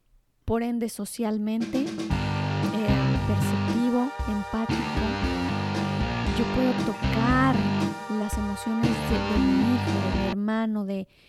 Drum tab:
CC |----------------|----------------|----------------|x---------------|
HH |----------------|o---o---o---o---|o---o---o---o---|----o---o---o---|
SD |------------oooo|----o-------o---|----o-------o---|----o-------o---|
BD |----------------|o-----o-o-------|o-----o-o-----o-|o-----o-o-------|

CC |----------------|
HH |o---o---o---o---|
SD |----o-------o---|
BD |o-----o-o-----o-|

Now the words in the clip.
por ende socialmente, eh, perceptivo, empático. Yo puedo tocar las emociones de, mi hijo, de mi hermano, de,